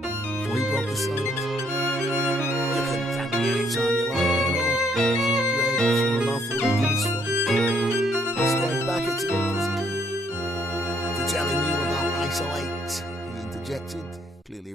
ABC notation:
X:1
M:4/4
L:1/16
Q:1/4=143
K:Fm
V:1 name="Violin"
f'2 e'2 a' c''2 b' a' g'2 a' c'' a'2 g' | f'3 g' f'3 e' f'6 z2 | f' g' a'2 b'4 d''4 c''4 | b'2 d''2 c''4 b'4 a'3 g' |
c'2 e'2 f'2 g'2 a' b' a'2 g'2 f' f' | =e'2 f' g' e'2 f' g' e'2 f'2 g'4 | f'16- | f'16 |]
V:2 name="Violin"
c8 c8 | d4 d4 B2 c2 d4 | d2 z6 d2 z6 | =e2 z6 e2 z6 |
f2 z6 d2 z6 | B2 z6 B2 z6 | A16- | A16 |]
V:3 name="Viola"
F2 E2 A c2 B A G2 A c A2 G | F3 G F3 E F6 z2 | F G A2 B4 d4 c4 | B2 d2 c4 B4 A3 G |
C2 E2 F2 G2 A B A2 G2 F F | =E2 F G E2 F G E2 F2 G4 | F16- | F16 |]
V:4 name="Cello" clef=bass
A,,12 C,4 | D,16 | B,,4 z4 F,,4 z4 | B,,4 z4 B,,4 z4 |
A,,4 z4 B,,4 z4 | C,4 z4 G,,4 z4 | F,,16- | F,,16 |]